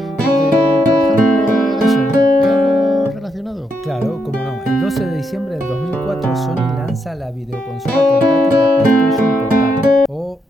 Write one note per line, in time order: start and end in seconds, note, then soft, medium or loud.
0.00 0.17 E3 soft
0.00 1.14 G3 soft
0.00 0.20 G4 soft
0.18 0.76 E3 medium
0.18 0.50 C#4 medium
0.18 0.51 E4 medium
0.52 0.83 C#4 medium
0.52 0.83 E4 medium
0.86 1.16 C#4 medium
0.86 1.80 E4 medium
1.13 1.71 A2 medium
1.17 1.46 A3 medium
1.17 1.48 C4 medium
1.47 1.79 A3 medium
1.47 1.79 C4 medium
1.81 2.11 A3 medium
1.81 2.12 C4 medium
2.10 2.67 E3 medium
2.10 3.07 C#4 medium
2.43 3.06 G3 medium
3.05 3.63 D3 medium
3.71 4.33 F#4 soft
4.01 4.59 A3 medium
4.34 5.60 G4 medium
4.66 6.86 C4 medium
4.96 5.54 D3 medium
5.61 6.85 F#4 medium
5.93 6.25 D3 medium
6.23 6.56 C3 medium
6.57 6.88 B2 medium
6.88 7.46 A2 medium
7.52 7.88 G4 soft
7.85 8.43 E3 medium
7.85 8.19 C#4 medium
7.85 8.19 E4 medium
8.21 8.49 C#4 medium
8.21 8.50 E4 medium
8.51 8.82 C#4 medium
8.51 9.47 E4 medium
8.80 9.38 A2 medium
8.84 9.15 A3 medium
8.84 9.15 C4 loud
9.18 9.48 A3 medium
9.18 9.48 C4 medium
9.50 9.80 A3 medium
9.50 9.80 C4 medium
9.77 10.06 E3 medium
9.83 10.06 C#4 medium